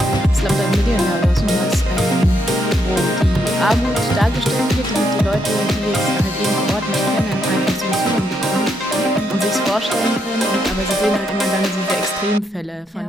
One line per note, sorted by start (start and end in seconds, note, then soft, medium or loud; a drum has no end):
0.00 0.11 C3 medium
0.00 1.20 C3 medium
0.00 1.20 D#3 medium
0.00 0.11 G3 medium
0.00 1.20 G3 medium
0.00 0.11 C4 medium
0.00 0.11 D#4 medium
0.00 1.20 D#4 medium
0.00 1.22 F4 medium
0.00 0.11 C5 medium
0.00 0.45 G5 loud
0.00 open hi-hat loud
0.00 ride medium
0.00 low conga medium
0.00 high woodblock medium
0.13 0.16 C4 medium
0.13 snare soft
0.13 low conga medium
0.24 kick loud
0.24 ride medium
0.37 snare soft
0.37 high conga medium
0.49 0.96 C3 medium
0.49 0.96 G3 medium
0.49 0.96 C4 medium
0.49 0.96 D#4 medium
0.49 0.53 G4 medium
0.49 0.96 C5 medium
0.49 open hi-hat loud
0.49 ride medium
0.49 high conga loud
0.74 0.83 C4 medium
0.74 kick loud
0.74 snare loud
0.74 ride medium
0.98 1.10 G3 medium
0.98 1.10 C4 medium
0.98 1.10 D#4 medium
0.98 1.02 F4 medium
0.98 1.21 C5 medium
0.98 1.10 C5 medium
0.98 open hi-hat loud
0.98 ride medium
1.22 5.17 C3 medium
1.22 5.17 G#3 medium
1.22 5.17 A#3 medium
1.22 1.30 C4 medium
1.22 5.16 D#4 medium
1.22 5.17 A#4 medium
1.22 1.46 D#5 loud
1.22 kick loud
1.22 ride medium
1.37 ride soft
1.37 high conga medium
1.37 low conga loud
1.47 1.60 C3 medium
1.47 1.60 G#3 medium
1.47 1.60 C4 medium
1.47 1.60 D#4 medium
1.47 1.60 A#4 medium
1.47 1.70 D#5 medium
1.47 open hi-hat loud
1.47 ride medium
1.61 1.67 C4 medium
1.61 ride soft
1.72 1.98 D#5 loud
1.72 kick loud
1.72 snare loud
1.72 ride medium
1.86 1.92 C5 loud
1.86 ride soft
1.97 2.09 C3 medium
1.97 2.09 G#3 medium
1.97 2.09 C4 medium
1.97 2.09 D#4 medium
1.97 2.09 A#4 medium
1.97 2.43 F5 loud
1.97 open hi-hat loud
1.97 ride medium
1.97 low conga medium
1.97 high woodblock medium
2.11 2.14 C4 medium
2.11 snare soft
2.23 kick loud
2.23 open hi-hat medium
2.47 2.94 C3 medium
2.47 2.94 G#3 medium
2.47 2.94 C4 medium
2.47 2.94 D#4 medium
2.47 2.51 G4 medium
2.47 2.94 A#4 medium
2.47 open hi-hat loud
2.47 ride medium
2.72 2.81 C4 medium
2.72 kick loud
2.72 snare loud
2.72 ride medium
2.96 3.08 C3 medium
2.96 3.08 G#3 medium
2.96 3.08 C4 medium
2.96 3.08 D#4 medium
2.96 3.01 F4 medium
2.96 3.08 A#4 medium
2.96 3.22 C5 medium
2.96 open hi-hat loud
2.96 ride medium
2.96 high conga medium
3.21 3.28 C4 medium
3.21 3.44 D#5 loud
3.21 kick loud
3.21 ride medium
3.34 ride soft
3.34 high conga medium
3.34 low conga loud
3.45 3.58 C3 medium
3.45 3.58 G#3 medium
3.45 3.58 C4 medium
3.45 3.58 D#4 medium
3.45 3.58 A#4 medium
3.45 3.69 D#5 medium
3.45 open hi-hat loud
3.45 ride medium
3.60 3.65 C4 medium
3.70 3.97 D#5 loud
3.70 kick loud
3.70 snare loud
3.70 ride medium
3.84 3.90 C5 loud
3.84 ride soft
3.95 4.07 C3 medium
3.95 4.07 G#3 medium
3.95 4.07 C4 medium
3.95 4.07 D#4 medium
3.95 4.07 A#4 medium
3.95 4.42 F5 loud
3.95 open hi-hat loud
3.95 ride medium
3.95 low conga medium
3.95 high woodblock medium
4.09 4.13 C4 medium
4.09 snare soft
4.09 low conga medium
4.21 kick loud
4.21 ride medium
4.34 snare soft
4.34 high conga medium
4.45 4.57 C3 loud
4.45 4.52 G3 medium
4.45 4.57 G#3 medium
4.45 4.57 C4 medium
4.45 4.57 D#4 medium
4.45 4.57 A#4 loud
4.45 open hi-hat loud
4.45 ride medium
4.45 high conga medium
4.59 4.64 C4 loud
4.70 4.77 A#3 medium
4.70 kick loud
4.70 snare loud
4.70 ride medium
4.84 snare loud
4.84 ride medium
4.94 5.13 G#3 medium
4.94 5.13 C4 medium
4.94 4.99 D#4 medium
4.94 5.13 D#4 medium
4.94 5.13 G#4 medium
4.94 5.20 D5 medium
4.94 open hi-hat loud
4.94 ride medium
5.19 12.11 D#3 medium
5.19 9.13 G3 medium
5.19 12.11 C4 medium
5.19 5.26 C4 medium
5.19 9.13 G4 medium
5.19 7.17 C5 medium
5.19 5.42 D#5 loud
5.19 kick loud
5.19 ride medium
5.33 ride soft
5.33 high conga loud
5.33 low conga medium
5.44 5.56 C3 medium
5.44 5.56 G3 medium
5.44 5.56 C4 medium
5.44 5.56 D#4 medium
5.44 5.56 C5 medium
5.44 5.67 D#5 medium
5.44 open hi-hat loud
5.44 ride medium
5.58 5.64 C4 medium
5.58 ride soft
5.69 5.95 D#5 medium
5.69 kick loud
5.69 snare loud
5.69 ride medium
5.82 5.88 C5 medium
5.82 ride soft
5.93 6.06 C3 medium
5.93 6.06 G3 medium
5.93 6.06 C4 medium
5.93 6.06 D#4 medium
5.93 6.06 C5 medium
5.93 6.40 F5 loud
5.93 open hi-hat loud
5.93 ride medium
5.93 low conga medium
5.93 high woodblock medium
6.08 6.11 C4 medium
6.08 snare soft
6.19 6.26 C4 medium
6.19 kick loud
6.19 open hi-hat medium
6.44 6.55 C3 medium
6.44 6.55 G3 medium
6.44 6.55 C4 medium
6.44 6.55 D#4 medium
6.44 6.55 C5 medium
6.44 open hi-hat loud
6.44 ride medium
6.57 6.63 C4 medium
6.69 kick loud
6.69 snare loud
6.69 ride medium
6.82 6.88 C5 medium
6.93 7.05 C3 medium
6.93 7.05 G3 medium
6.93 7.05 C4 medium
6.93 7.05 D#4 medium
6.93 7.05 C5 medium
6.93 7.19 D5 medium
6.93 open hi-hat loud
6.93 ride medium
6.93 high conga medium
7.07 7.10 C4 medium
7.17 7.25 C4 medium
7.17 9.15 A#4 loud
7.17 7.40 D#5 loud
7.17 kick loud
7.17 ride medium
7.32 ride soft
7.32 high conga medium
7.32 low conga medium
7.42 7.55 C3 medium
7.42 7.55 G3 medium
7.42 7.55 C4 medium
7.42 7.55 D#4 medium
7.42 7.55 C5 medium
7.42 7.65 D#5 medium
7.42 open hi-hat loud
7.42 ride medium
7.57 7.62 C4 medium
7.67 7.93 D#5 medium
7.67 kick loud
7.67 snare loud
7.67 ride medium
7.81 7.87 C5 loud
7.81 ride soft
7.92 8.04 C3 medium
7.92 8.04 G3 medium
7.92 8.04 C4 medium
7.92 8.04 D#4 medium
7.92 8.04 C5 medium
7.92 8.38 G5 loud
7.92 open hi-hat loud
7.92 ride medium
7.92 low conga medium
7.92 high woodblock medium
8.06 8.09 C4 medium
8.06 snare soft
8.06 low conga medium
8.18 8.24 C4 medium
8.18 kick loud
8.18 ride medium
8.31 snare soft
8.31 high conga medium
8.43 8.54 C3 medium
8.43 8.54 G3 medium
8.43 8.54 C4 medium
8.43 8.54 D#4 medium
8.43 8.54 C5 medium
8.43 open hi-hat loud
8.43 ride medium
8.43 high conga medium
8.56 8.61 C4 medium
8.67 kick loud
8.67 snare loud
8.67 ride medium
8.81 8.86 C5 loud
8.91 9.03 C3 medium
8.91 9.03 G3 medium
8.91 9.03 C4 medium
8.91 9.03 D#4 medium
8.91 9.03 C5 medium
8.91 9.17 D5 medium
8.91 open hi-hat loud
8.91 ride medium
9.05 9.09 C4 medium
9.16 12.12 C2 medium
9.16 12.12 A#3 medium
9.16 9.23 C4 medium
9.16 11.14 G#4 medium
9.16 12.12 C5 medium
9.16 9.39 D#5 loud
9.16 kick loud
9.16 ride medium
9.30 ride soft
9.30 high conga medium
9.30 low conga medium
9.40 9.53 C3 medium
9.40 9.53 G3 medium
9.40 9.53 C4 medium
9.40 9.53 D#4 medium
9.40 9.53 C5 medium
9.40 9.64 D#5 medium
9.40 open hi-hat loud
9.40 ride medium
9.55 9.60 C4 medium
9.55 ride soft
9.65 9.73 C4 medium
9.65 9.92 D#5 loud
9.65 kick loud
9.65 snare loud
9.65 ride medium
9.80 ride soft
9.90 10.02 C3 medium
9.90 10.02 G3 medium
9.90 10.02 C4 medium
9.90 10.02 D#4 medium
9.90 10.02 C5 medium
9.90 10.37 F5 loud
9.90 open hi-hat loud
9.90 ride medium
9.90 low conga medium
9.90 high woodblock medium
10.05 10.10 C4 medium
10.05 snare soft
10.16 10.22 C4 medium
10.16 kick loud
10.16 open hi-hat medium
10.41 10.52 C3 medium
10.41 10.52 G3 medium
10.41 10.52 C4 medium
10.41 10.52 D#4 medium
10.41 10.52 C5 medium
10.41 open hi-hat loud
10.41 ride medium
10.54 10.59 C4 medium
10.66 10.72 C4 medium
10.66 kick loud
10.66 snare loud
10.66 ride medium
10.89 11.02 C3 medium
10.89 11.02 G3 medium
10.89 11.02 C4 medium
10.89 11.02 D#4 medium
10.89 11.02 C5 medium
10.89 11.15 D5 loud
10.89 open hi-hat loud
10.89 ride medium
10.89 high conga medium
11.04 11.09 C4 medium
11.14 11.26 C3 medium
11.14 11.26 G3 medium
11.14 11.26 C4 medium
11.14 11.21 C4 medium
11.14 11.26 D#4 medium
11.14 12.14 G4 medium
11.14 11.26 C5 medium
11.14 11.37 D#5 loud
11.14 kick loud
11.14 ride medium
11.28 ride soft
11.28 high conga loud
11.28 low conga loud
11.38 11.51 C3 medium
11.38 11.51 G3 medium
11.38 11.51 C4 medium
11.38 11.46 C4 medium
11.38 11.51 D#4 medium
11.38 11.51 C5 medium
11.38 11.65 D#5 loud
11.38 open hi-hat loud
11.38 ride medium
11.63 11.76 C3 medium
11.63 11.76 G3 medium
11.63 11.76 C4 medium
11.63 11.71 C4 medium
11.63 11.76 D#4 medium
11.63 11.76 C5 medium
11.63 11.90 D5 loud
11.63 kick loud
11.63 snare loud
11.63 ride loud
11.78 ride soft
11.88 12.01 C3 medium
11.88 12.01 G3 medium
11.88 12.01 C4 medium
11.88 11.96 C4 medium
11.88 12.01 D#4 medium
11.88 12.01 C5 medium
11.88 12.35 D#5 loud
11.88 snare loud
11.88 open hi-hat loud
11.88 ride medium
11.88 low conga medium
11.88 high woodblock medium
12.03 snare loud
12.03 ride medium
12.03 low conga medium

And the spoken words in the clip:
Slumdog Millionär oder sowas, mhm. wo die Armut dargestellt wird, damit die Leute, die es halt eben vor Ort nicht kennen, einfach so einen Zugang bekommen und sich es vorstellen können. Und aber sie sehen halt immer dann diese Extremfälle von ja.